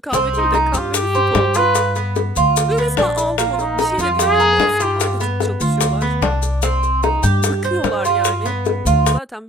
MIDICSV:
0, 0, Header, 1, 5, 480
1, 0, Start_track
1, 0, Key_signature, -3, "minor"
1, 0, Tempo, 405680
1, 160, Time_signature, 4, 2, 24, 8
1, 10881, End_track
2, 0, Start_track
2, 0, Title_t, "Trumpet"
2, 0, Program_c, 0, 56
2, 441, Note_on_c, 0, 63, 83
2, 901, Note_on_c, 0, 65, 69
2, 919, Note_off_c, 0, 63, 0
2, 1120, Note_off_c, 0, 65, 0
2, 1127, Note_on_c, 0, 67, 101
2, 1849, Note_on_c, 0, 71, 93
2, 1866, Note_off_c, 0, 67, 0
2, 2324, Note_off_c, 0, 71, 0
2, 4168, Note_on_c, 0, 65, 61
2, 4256, Note_on_c, 0, 63, 94
2, 4274, Note_off_c, 0, 65, 0
2, 4728, Note_off_c, 0, 63, 0
2, 4754, Note_on_c, 0, 65, 83
2, 4854, Note_off_c, 0, 65, 0
2, 4989, Note_on_c, 0, 68, 118
2, 5707, Note_on_c, 0, 67, 87
2, 5725, Note_off_c, 0, 68, 0
2, 6174, Note_off_c, 0, 67, 0
2, 10881, End_track
3, 0, Start_track
3, 0, Title_t, "Cuban tres"
3, 0, Program_c, 1, 25
3, 166, Note_on_c, 1, 60, 80
3, 629, Note_off_c, 1, 60, 0
3, 644, Note_on_c, 1, 63, 66
3, 875, Note_off_c, 1, 63, 0
3, 878, Note_on_c, 1, 67, 63
3, 1344, Note_off_c, 1, 67, 0
3, 1359, Note_on_c, 1, 72, 69
3, 1825, Note_off_c, 1, 72, 0
3, 1842, Note_on_c, 1, 65, 68
3, 2307, Note_off_c, 1, 65, 0
3, 2320, Note_on_c, 1, 59, 68
3, 2786, Note_off_c, 1, 59, 0
3, 2802, Note_on_c, 1, 65, 67
3, 3267, Note_off_c, 1, 65, 0
3, 3293, Note_on_c, 1, 59, 82
3, 3520, Note_off_c, 1, 59, 0
3, 3526, Note_on_c, 1, 62, 67
3, 3989, Note_off_c, 1, 62, 0
3, 4003, Note_on_c, 1, 58, 74
3, 4468, Note_off_c, 1, 58, 0
3, 4483, Note_on_c, 1, 63, 64
3, 4715, Note_off_c, 1, 63, 0
3, 4730, Note_on_c, 1, 65, 63
3, 5191, Note_off_c, 1, 65, 0
3, 5203, Note_on_c, 1, 70, 71
3, 5667, Note_off_c, 1, 70, 0
3, 5682, Note_on_c, 1, 65, 74
3, 6147, Note_off_c, 1, 65, 0
3, 6162, Note_on_c, 1, 59, 73
3, 6627, Note_off_c, 1, 59, 0
3, 6640, Note_on_c, 1, 65, 62
3, 7105, Note_off_c, 1, 65, 0
3, 7121, Note_on_c, 1, 59, 80
3, 7353, Note_off_c, 1, 59, 0
3, 7361, Note_on_c, 1, 62, 62
3, 7826, Note_off_c, 1, 62, 0
3, 7844, Note_on_c, 1, 60, 77
3, 8307, Note_off_c, 1, 60, 0
3, 8322, Note_on_c, 1, 63, 58
3, 8554, Note_off_c, 1, 63, 0
3, 8555, Note_on_c, 1, 67, 68
3, 9023, Note_off_c, 1, 67, 0
3, 9045, Note_on_c, 1, 72, 69
3, 9508, Note_off_c, 1, 72, 0
3, 9526, Note_on_c, 1, 65, 70
3, 9988, Note_off_c, 1, 65, 0
3, 10005, Note_on_c, 1, 59, 79
3, 10468, Note_off_c, 1, 59, 0
3, 10489, Note_on_c, 1, 65, 60
3, 10881, Note_off_c, 1, 65, 0
3, 10881, End_track
4, 0, Start_track
4, 0, Title_t, "Upright bass"
4, 0, Program_c, 2, 32
4, 147, Note_on_c, 2, 36, 86
4, 826, Note_off_c, 2, 36, 0
4, 868, Note_on_c, 2, 43, 91
4, 1547, Note_off_c, 2, 43, 0
4, 1590, Note_on_c, 2, 43, 81
4, 2724, Note_off_c, 2, 43, 0
4, 2794, Note_on_c, 2, 38, 94
4, 3470, Note_off_c, 2, 38, 0
4, 3515, Note_on_c, 2, 34, 78
4, 4646, Note_off_c, 2, 34, 0
4, 4706, Note_on_c, 2, 41, 91
4, 5386, Note_off_c, 2, 41, 0
4, 5422, Note_on_c, 2, 43, 80
4, 6560, Note_off_c, 2, 43, 0
4, 6631, Note_on_c, 2, 38, 90
4, 7308, Note_off_c, 2, 38, 0
4, 7352, Note_on_c, 2, 36, 85
4, 8484, Note_off_c, 2, 36, 0
4, 8552, Note_on_c, 2, 43, 102
4, 9228, Note_off_c, 2, 43, 0
4, 9270, Note_on_c, 2, 43, 76
4, 10402, Note_off_c, 2, 43, 0
4, 10474, Note_on_c, 2, 38, 102
4, 10881, Note_off_c, 2, 38, 0
4, 10881, End_track
5, 0, Start_track
5, 0, Title_t, "Drums"
5, 157, Note_on_c, 9, 60, 61
5, 158, Note_on_c, 9, 70, 81
5, 275, Note_off_c, 9, 60, 0
5, 276, Note_off_c, 9, 70, 0
5, 395, Note_on_c, 9, 60, 32
5, 403, Note_on_c, 9, 70, 30
5, 514, Note_off_c, 9, 60, 0
5, 522, Note_off_c, 9, 70, 0
5, 636, Note_on_c, 9, 60, 53
5, 642, Note_on_c, 9, 70, 24
5, 754, Note_off_c, 9, 60, 0
5, 760, Note_off_c, 9, 70, 0
5, 875, Note_on_c, 9, 70, 67
5, 877, Note_on_c, 9, 60, 36
5, 993, Note_off_c, 9, 70, 0
5, 996, Note_off_c, 9, 60, 0
5, 1112, Note_on_c, 9, 70, 96
5, 1113, Note_on_c, 9, 60, 60
5, 1230, Note_off_c, 9, 70, 0
5, 1231, Note_off_c, 9, 60, 0
5, 1354, Note_on_c, 9, 70, 26
5, 1472, Note_off_c, 9, 70, 0
5, 1592, Note_on_c, 9, 70, 26
5, 1596, Note_on_c, 9, 60, 65
5, 1596, Note_on_c, 9, 61, 78
5, 1711, Note_off_c, 9, 70, 0
5, 1714, Note_off_c, 9, 60, 0
5, 1714, Note_off_c, 9, 61, 0
5, 1825, Note_on_c, 9, 70, 63
5, 1840, Note_on_c, 9, 60, 33
5, 1944, Note_off_c, 9, 70, 0
5, 1958, Note_off_c, 9, 60, 0
5, 2070, Note_on_c, 9, 70, 80
5, 2074, Note_on_c, 9, 60, 63
5, 2189, Note_off_c, 9, 70, 0
5, 2193, Note_off_c, 9, 60, 0
5, 2311, Note_on_c, 9, 70, 28
5, 2317, Note_on_c, 9, 60, 35
5, 2430, Note_off_c, 9, 70, 0
5, 2435, Note_off_c, 9, 60, 0
5, 2552, Note_on_c, 9, 70, 27
5, 2560, Note_on_c, 9, 60, 57
5, 2670, Note_off_c, 9, 70, 0
5, 2678, Note_off_c, 9, 60, 0
5, 2792, Note_on_c, 9, 70, 72
5, 2910, Note_off_c, 9, 70, 0
5, 3033, Note_on_c, 9, 70, 89
5, 3044, Note_on_c, 9, 60, 62
5, 3151, Note_off_c, 9, 70, 0
5, 3162, Note_off_c, 9, 60, 0
5, 3280, Note_on_c, 9, 70, 26
5, 3281, Note_on_c, 9, 60, 33
5, 3399, Note_off_c, 9, 60, 0
5, 3399, Note_off_c, 9, 70, 0
5, 3516, Note_on_c, 9, 60, 67
5, 3516, Note_on_c, 9, 61, 76
5, 3520, Note_on_c, 9, 70, 26
5, 3634, Note_off_c, 9, 60, 0
5, 3634, Note_off_c, 9, 61, 0
5, 3638, Note_off_c, 9, 70, 0
5, 3759, Note_on_c, 9, 60, 32
5, 3759, Note_on_c, 9, 70, 68
5, 3877, Note_off_c, 9, 60, 0
5, 3878, Note_off_c, 9, 70, 0
5, 3999, Note_on_c, 9, 60, 67
5, 4007, Note_on_c, 9, 70, 82
5, 4118, Note_off_c, 9, 60, 0
5, 4126, Note_off_c, 9, 70, 0
5, 4243, Note_on_c, 9, 60, 34
5, 4250, Note_on_c, 9, 70, 30
5, 4361, Note_off_c, 9, 60, 0
5, 4368, Note_off_c, 9, 70, 0
5, 4478, Note_on_c, 9, 70, 28
5, 4481, Note_on_c, 9, 60, 57
5, 4596, Note_off_c, 9, 70, 0
5, 4599, Note_off_c, 9, 60, 0
5, 4716, Note_on_c, 9, 70, 72
5, 4723, Note_on_c, 9, 60, 35
5, 4834, Note_off_c, 9, 70, 0
5, 4842, Note_off_c, 9, 60, 0
5, 4959, Note_on_c, 9, 60, 69
5, 4966, Note_on_c, 9, 70, 93
5, 5077, Note_off_c, 9, 60, 0
5, 5084, Note_off_c, 9, 70, 0
5, 5204, Note_on_c, 9, 70, 25
5, 5322, Note_off_c, 9, 70, 0
5, 5439, Note_on_c, 9, 60, 63
5, 5439, Note_on_c, 9, 61, 77
5, 5444, Note_on_c, 9, 70, 23
5, 5557, Note_off_c, 9, 60, 0
5, 5557, Note_off_c, 9, 61, 0
5, 5562, Note_off_c, 9, 70, 0
5, 5678, Note_on_c, 9, 70, 64
5, 5683, Note_on_c, 9, 60, 29
5, 5796, Note_off_c, 9, 70, 0
5, 5801, Note_off_c, 9, 60, 0
5, 5918, Note_on_c, 9, 70, 80
5, 5927, Note_on_c, 9, 60, 70
5, 6036, Note_off_c, 9, 70, 0
5, 6046, Note_off_c, 9, 60, 0
5, 6156, Note_on_c, 9, 70, 28
5, 6157, Note_on_c, 9, 60, 33
5, 6275, Note_off_c, 9, 60, 0
5, 6275, Note_off_c, 9, 70, 0
5, 6393, Note_on_c, 9, 60, 55
5, 6398, Note_on_c, 9, 70, 26
5, 6512, Note_off_c, 9, 60, 0
5, 6516, Note_off_c, 9, 70, 0
5, 6632, Note_on_c, 9, 70, 67
5, 6750, Note_off_c, 9, 70, 0
5, 6870, Note_on_c, 9, 60, 68
5, 6872, Note_on_c, 9, 70, 95
5, 6989, Note_off_c, 9, 60, 0
5, 6990, Note_off_c, 9, 70, 0
5, 7109, Note_on_c, 9, 70, 25
5, 7117, Note_on_c, 9, 60, 31
5, 7227, Note_off_c, 9, 70, 0
5, 7235, Note_off_c, 9, 60, 0
5, 7361, Note_on_c, 9, 70, 26
5, 7365, Note_on_c, 9, 60, 66
5, 7365, Note_on_c, 9, 61, 83
5, 7479, Note_off_c, 9, 70, 0
5, 7483, Note_off_c, 9, 60, 0
5, 7483, Note_off_c, 9, 61, 0
5, 7600, Note_on_c, 9, 70, 59
5, 7606, Note_on_c, 9, 60, 34
5, 7719, Note_off_c, 9, 70, 0
5, 7724, Note_off_c, 9, 60, 0
5, 7833, Note_on_c, 9, 70, 77
5, 7844, Note_on_c, 9, 60, 63
5, 7952, Note_off_c, 9, 70, 0
5, 7962, Note_off_c, 9, 60, 0
5, 8083, Note_on_c, 9, 60, 29
5, 8084, Note_on_c, 9, 70, 26
5, 8201, Note_off_c, 9, 60, 0
5, 8203, Note_off_c, 9, 70, 0
5, 8315, Note_on_c, 9, 70, 28
5, 8327, Note_on_c, 9, 60, 61
5, 8433, Note_off_c, 9, 70, 0
5, 8446, Note_off_c, 9, 60, 0
5, 8556, Note_on_c, 9, 70, 72
5, 8563, Note_on_c, 9, 60, 34
5, 8674, Note_off_c, 9, 70, 0
5, 8681, Note_off_c, 9, 60, 0
5, 8792, Note_on_c, 9, 70, 88
5, 8800, Note_on_c, 9, 60, 67
5, 8910, Note_off_c, 9, 70, 0
5, 8919, Note_off_c, 9, 60, 0
5, 9030, Note_on_c, 9, 70, 24
5, 9149, Note_off_c, 9, 70, 0
5, 9277, Note_on_c, 9, 60, 60
5, 9277, Note_on_c, 9, 61, 82
5, 9277, Note_on_c, 9, 70, 26
5, 9395, Note_off_c, 9, 70, 0
5, 9396, Note_off_c, 9, 60, 0
5, 9396, Note_off_c, 9, 61, 0
5, 9521, Note_on_c, 9, 60, 35
5, 9521, Note_on_c, 9, 70, 62
5, 9639, Note_off_c, 9, 70, 0
5, 9640, Note_off_c, 9, 60, 0
5, 9756, Note_on_c, 9, 70, 76
5, 9761, Note_on_c, 9, 60, 61
5, 9875, Note_off_c, 9, 70, 0
5, 9879, Note_off_c, 9, 60, 0
5, 10003, Note_on_c, 9, 70, 28
5, 10004, Note_on_c, 9, 60, 34
5, 10121, Note_off_c, 9, 70, 0
5, 10123, Note_off_c, 9, 60, 0
5, 10236, Note_on_c, 9, 70, 29
5, 10252, Note_on_c, 9, 60, 55
5, 10354, Note_off_c, 9, 70, 0
5, 10370, Note_off_c, 9, 60, 0
5, 10487, Note_on_c, 9, 70, 72
5, 10605, Note_off_c, 9, 70, 0
5, 10725, Note_on_c, 9, 60, 70
5, 10725, Note_on_c, 9, 70, 90
5, 10844, Note_off_c, 9, 60, 0
5, 10844, Note_off_c, 9, 70, 0
5, 10881, End_track
0, 0, End_of_file